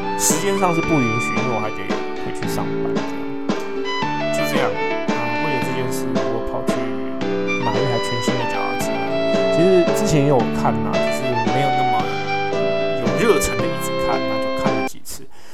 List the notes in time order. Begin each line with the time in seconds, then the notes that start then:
Already playing: B1
0.03 D4 G4 B4 A5
0.29 C2 G3 D4 G4 B4 B5, snare, ride
0.57 D6
0.82 D2 D3 A3 D4 F#4 A4, kick, ride
1.36 A3 D4 F#4 A4, snare, ride
1.62 D4 F#4 A4
1.89 A3 D4 F#4 A4, snare, ride
2.16 D4 F#4 A4, ride
2.42 A1 A2 E3 G3 C#4 G4 A4, kick, ride
2.95 G3 C#4 G4 A4, snare, ride
3.48 G3 C#4 G4 A4, snare, ride
3.76 G3 C#4 G4 A4
3.85 B5
4.02 D2 D3 A3 D4 F#4 A4 A5, kick, ride
4.20 E5
4.39 D5
4.55 A3 D4 F#4 A4 B4, snare, ride
4.73 A4
4.81 D4 F#4 A4
4.91 E4
5.08 A3 D4 F#4 A4, snare, ride
5.35 ride
5.61 C2 C3 E3 G3 C4 E4 C5, kick, ride
6.15 G3 C4 E4 G4 C5 E5, snare, ride
6.67 G3 C4 E4 G4 C5 E5, snare, ride
7.21 B1 B3 D4 G4 B4, kick, ride
7.48 D6
7.62 B5
7.74 B3 D4 G4 B4 D5, snare, ride
8.27 B3 D4 G4 B4 D5, snare, ride
8.41 A5
8.54 G5, ride
8.80 A1 A2 E3 G3 C#4 G4 A4 E5, kick, ride
8.95 G5
9.09 E5
9.33 B1 G3 C#4 G4 A4 C#5, snare, ride
9.59 G3 C#4 G4 A4
9.86 C#2 G3 C#4 G4 A4 C#5, snare, ride
10.39 D2 D3 A3 D4 F#4 A4, kick, ride
10.93 A3 D4 F#4 A4 D5 E5, snare, ride
11.07 D5
11.22 E5
11.34 A5
11.46 A3 D4 F#4 A4 D5 F#5, snare, ride
11.73 ride
12.00 G1 G3 D4 G4 B4 G5, kick, crash
12.26 G5
12.52 A1 G3 D4 G4 B4 D5 E5, closed hi-hat
12.78 D4 G4 B4
13.05 B1 G3 D4 G4 B4 D5, snare, closed hi-hat
13.59 C2 C3 E3 G3 C4 E4 C5, kick, closed hi-hat
14.11 G3 C4 E4 G4 C5 E5, closed hi-hat
14.64 G3 C4 E4 G4 C5 E5 G5, snare, closed hi-hat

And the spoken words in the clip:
时间上是不允许，因为我还得回去上班。这样，就这样啊。为了这件事，我跑去。买了一台全新的脚踏车，其实之前也有看呐，只是没有那么有热忱的一直看，那就看了几次。